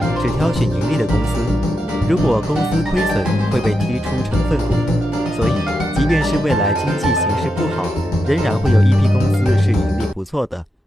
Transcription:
Already playing: F3 C4 D4
0.01 A#1 A#2 D4 A#4 C5 D5 F5, pandeiro
0.16 C5, pandeiro
0.28 D4 A#4 C5 D5, pandeiro
0.39 A#2 F3 C4 D4 A#4 C5 D5, pandeiro
0.55 A#1 F3, pandeiro
0.70 A#4 C5 D5, pandeiro
0.81 F3 C4 D4 A#4 C5 D5, pandeiro
0.93 A#4 C5 D5, pandeiro
1.08 A#1 A#2 G3 D4 F4 G4 A#4 D5 F5, pandeiro
1.24 G4 A#4 D5 F5, pandeiro
1.34 G4 A#4 D5 F5, pandeiro
1.47 A#1 G3 D4 F4, pandeiro
1.62 D2 A#2, pandeiro
1.77 A#4 D5 F5, pandeiro
1.88 G3 D4 F4 G4 A#4 D5 F5, pandeiro
2.00 A#2 A#4 D5 F5, pandeiro
2.16 A#1 A#2 G3 D4 D#4 G4 D5 D#5, pandeiro
2.31 pandeiro
2.42 D4 G4 D5 D#5, pandeiro
2.54 A#2 G3 D4 D#4 G4 D5 D#5 F#5, pandeiro
2.71 A#1 A#2 G5, pandeiro
2.85 G4 D5 D#5 A#5, pandeiro
2.95 G3 D4 D#4 G4 D5 D#5 A5, pandeiro
3.08 G4 D5 D#5 G5, pandeiro
3.24 G#1 G#2 G3 C4 D#4 G4 C5 D#5 G#5, pandeiro
3.39 G4 C5 D#5 G#5, pandeiro
3.50 C5 D#5 G#5, pandeiro
3.63 G#1 G3 C4 D#4 G5, pandeiro
3.79 D#2 D#3 G#5, pandeiro
3.92 C5 D#5 G#5, pandeiro
4.03 G3 C4 D#4 G4 C5 D#5 G#5, pandeiro
4.15 G#1 C5 D#5 G#5, pandeiro
4.31 A#1 A#2 F3 A#3 D4 A#4 D5 F5, pandeiro
4.48 pandeiro
4.58 D4 A#4 D5 F5, pandeiro
4.70 A#2 F3 A#3 D4 A#4 D5 F5, pandeiro
4.87 A#1 F3, pandeiro
5.01 A#4 D5 F5, pandeiro
5.12 F3 A#3 D4 A#4 D5 F5, pandeiro
5.25 A#4 D5 D#5 F5, pandeiro
5.40 D#2 D#3 G3 A#3 D4 G4 D5 D#5, pandeiro
5.55 D4 G4 D5 D#5, pandeiro
5.66 G4 D5 D#5 F5, pandeiro
5.79 D#2 G3 A#3 D4 F#5, pandeiro
5.95 A#1 A#2 G5, pandeiro
6.09 G4 D5 D#5 A5, pandeiro
6.21 G3 A#3 D4 G4 D5 D#5 A#5, pandeiro
6.33 D#3 G4 D5 D#5 B5, pandeiro
6.49 F2 F3 C4 D#4 A4 C5 F5 A5, pandeiro
6.64 G5, pandeiro
6.75 D#4 A4 C5 D#5 F5, pandeiro
6.87 F3 C4 D#4 A4 C5 F5 G5, pandeiro
7.03 F2 C3 A5, pandeiro
7.16 A4 C5 D#5 F5, pandeiro
7.29 C4 D#4 A4 C5 F5, pandeiro
7.41 A4 C5 F5, pandeiro
7.55 F3 C4 D#4 A4 C5 F5, pandeiro
7.71 D#4 A4 C5 F5, pandeiro
7.82 D#4 A4 C5 F5, pandeiro
7.96 F2 C4 D#4 A4, pandeiro
8.11 F2 C3, pandeiro
8.25 A4 C5 F5, pandeiro
8.37 G2 C4 D#4 A4 C5 F5, pandeiro
8.49 A4 C5 F5, pandeiro
8.65 G2 G3 A#3 D4 G4 G5, pandeiro
8.80 pandeiro
8.92 D5, pandeiro
9.04 A#3 D4 G4 D#5, pandeiro
9.20 G2 D3, pandeiro
9.34 F5, pandeiro
9.46 G2 A#3 D4 G4 G5, pandeiro
9.58 pandeiro
9.74 D2 G3 A#3 D4 G4, pandeiro
9.89 pandeiro
10.00 pandeiro

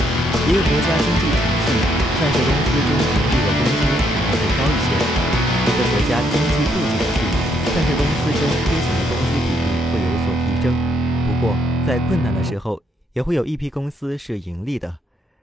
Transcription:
Already playing: E2 B2 E3
0.00 E1 E2 B2 E3
0.14 E1 E2 B2 E3
0.32 E1 E2 B2 E3, snare, crash
0.49 E1 E2 B2 E3, kick
0.66 D2 D3 A3 D4, kick, crash
0.82 D2 D3 A3 D4
0.99 G1 D3 A3 D4, snare, crash
1.16 D3 A3 D4, kick
1.32 A1 A2 E3 A3, kick, crash
1.48 A1 A2 E3 A3
1.65 D#2 A2 E3 A3, snare, crash
1.82 E1 E2 B2 E3, kick
1.98 E1 E2 B2 E3, kick, crash
2.15 E1 E2 B2 E3
2.32 E1 E2 B2 E3, snare, crash
2.48 E2 B2 E3, kick
2.65 E1 E2 B2 E3, kick, crash
2.82 E1 E2 B2 E3
2.98 E1 E2 B2 E3, snare, crash
3.15 C#2 E2 B2 E3, kick
3.31 D2 D3 A3 D4, kick, crash
3.48 D2 D3 A3 D4
3.64 D2 D3 A3 D4, snare, crash
3.81 D3 A3 D4, kick
3.99 A1 A2 E3 A3, kick, crash
4.16 A1 A2 E3 A3
4.32 D#2 A2 E3 A3, snare, crash
4.48 E1 E2 B2 E3, kick
4.66 E1 E2 B2 E3, kick, crash
4.82 E1 E2 B2 E3
4.98 E1 E2 B2 E3, snare, crash
5.16 E2 B2 E3, kick
5.32 B1 B2 F#3 B3, kick, crash
5.48 B1 B2 F#3 B3
5.65 B1 B2 F#3 B3, snare, crash
5.82 B1 B2 F#3 B3, snare
5.99 D2 D3 A3 D4, kick, open hi-hat
6.17 D2
6.31 D2 D3 A3 D4, snare, open hi-hat
6.48 D2 D3 A3 D4, kick
6.64 A1 A2 E3 A3, kick, open hi-hat
6.84 A2
6.98 A1 A2 E3 A3, snare, open hi-hat
7.14 E1 E2 B2 E3, kick
7.30 E1 E2 B2 E3, kick, open hi-hat
7.51 E1
7.65 E1 E2 B2 E3, snare, open hi-hat
7.81 E1 E2 B2 E3, kick
7.98 E1 E2 B2 E3, kick, open hi-hat
8.17 E2
8.32 E1 E2 B2 E3, snare
8.49 E1 E2 B2 E3, snare
8.64 E1 E2 B2 E3, kick, open hi-hat

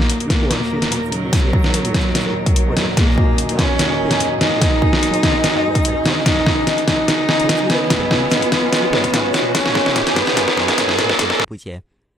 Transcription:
Already playing: D#2 A#2 F#3 A#3 D#4 F#4 A#4 D#5, riser
0.10 closed hi-hat
0.20 closed hi-hat
0.30 A#3, kick, snare, closed hi-hat
0.49 A#5, snare, closed hi-hat
0.82 snare, closed hi-hat
0.92 closed hi-hat
1.12 F#3, closed hi-hat
1.33 kick, snare, closed hi-hat
1.53 kick
1.64 snare
1.74 closed hi-hat
1.85 closed hi-hat
1.94 kick, snare, closed hi-hat
2.15 snare, closed hi-hat
2.46 kick, closed hi-hat
2.56 closed hi-hat
2.77 snare, closed hi-hat
2.97 A#3 G#4, kick, snare, closed hi-hat
3.18 kick
3.38 closed hi-hat
3.49 closed hi-hat
3.59 C#4, kick, snare, closed hi-hat
3.79 snare, closed hi-hat
4.11 snare, closed hi-hat
4.20 closed hi-hat
4.41 D#4, snare, closed hi-hat
4.61 kick, snare, closed hi-hat
4.82 kick
4.93 snare
5.03 closed hi-hat
5.14 closed hi-hat
5.23 kick, snare, closed hi-hat
5.44 snare, closed hi-hat
5.75 kick, closed hi-hat
5.85 closed hi-hat
6.06 snare, closed hi-hat
6.26 C#2 C#3 F3 D#4 F4 G#4, kick, snare, closed hi-hat
6.41 C#5
6.46 kick, snare
6.67 snare, closed hi-hat
6.73 G#5
6.78 closed hi-hat
6.88 D#4, kick, snare, closed hi-hat
7.08 snare, closed hi-hat
7.29 snare
7.40 closed hi-hat
7.49 snare, closed hi-hat
7.70 B3, snare, closed hi-hat
7.90 kick, snare, closed hi-hat
8.11 kick, snare
8.31 snare, closed hi-hat
8.42 closed hi-hat
8.52 kick, snare, closed hi-hat
8.73 snare, closed hi-hat
8.93 snare
9.04 kick, closed hi-hat
9.14 snare, closed hi-hat
9.34 snare, closed hi-hat
9.55 C#4 A#4, kick, snare, closed hi-hat
9.66 snare
9.75 kick, snare
9.86 snare
9.96 snare, closed hi-hat
10.07 snare, closed hi-hat
10.16 B3, kick, snare, closed hi-hat
10.27 snare
10.37 snare, closed hi-hat
10.48 snare
10.57 snare
10.68 snare, closed hi-hat
10.78 snare, closed hi-hat
10.89 snare
10.98 A#3, snare, closed hi-hat
11.10 snare
11.19 kick, snare, closed hi-hat
11.30 snare
11.40 kick, snare

